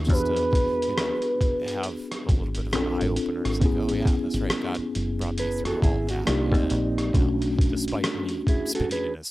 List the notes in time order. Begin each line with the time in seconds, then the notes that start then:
Already playing: D4
0.07 E2 B3 D4 F#4, kick, closed hi-hat
0.12 G4 B4
0.19 G#4
0.37 closed hi-hat
0.53 kick, closed hi-hat
0.82 closed hi-hat
0.98 cross-stick, closed hi-hat
1.22 closed hi-hat
1.41 kick, closed hi-hat
1.68 closed hi-hat
1.83 closed hi-hat
2.12 cross-stick, closed hi-hat
2.29 G#1, kick, closed hi-hat
2.55 closed hi-hat
2.73 A#1 C4 C#4 F4 A4, cross-stick, closed hi-hat
2.81 D4
3.01 A1, closed hi-hat
3.16 closed hi-hat
3.45 G#1, cross-stick, closed hi-hat
3.60 A1 B3 C#4 E4, kick, closed hi-hat
3.65 G#4
3.89 closed hi-hat
4.06 kick, closed hi-hat
4.34 G#1, closed hi-hat
4.50 cross-stick, closed hi-hat
4.75 muted fingered electric bass stroke, closed hi-hat
4.95 F#1, closed hi-hat
5.21 closed hi-hat
5.38 G#4 B4, closed hi-hat
5.65 F#4 A4, cross-stick, closed hi-hat
5.82 G#1 E4 G#4, kick, closed hi-hat
6.09 F#4, closed hi-hat
6.25 C2 A#3 D4 D#4 F4 G4 D5, cross-stick, closed hi-hat
6.52 D2 C4 D#4, kick, closed hi-hat
6.70 A#1, closed hi-hat
6.98 cross-stick, closed hi-hat
7.13 B1 A3 C#4 D4, kick, closed hi-hat
7.18 F#4
7.42 closed hi-hat
7.59 kick, closed hi-hat
7.88 closed hi-hat
8.04 cross-stick, closed hi-hat
8.29 closed hi-hat
8.47 E4 G#4, kick, closed hi-hat
8.75 F#4 A4, closed hi-hat
8.91 G#4 B4, closed hi-hat